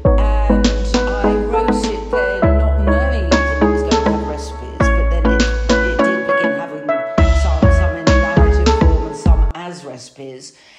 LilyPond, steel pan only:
\new Staff \with { instrumentName = "Steel pan" } { \time 4/4 \key cis \minor \tempo 4 = 101 cis''8 r16 b'16 r8 b'16 r16 gis'16 r16 a'16 r8. b'16 r16 | e''8 r16 cis''16 r8 cis''16 r16 gis'16 r16 a'16 r4 r16 | cis''8 r16 b'16 r8 b'16 r16 cis''16 r16 cis''16 r8. e''16 r16 | e''8 r16 cis''16 r8 cis''16 r16 gis'16 r16 a'16 r4 r16 | }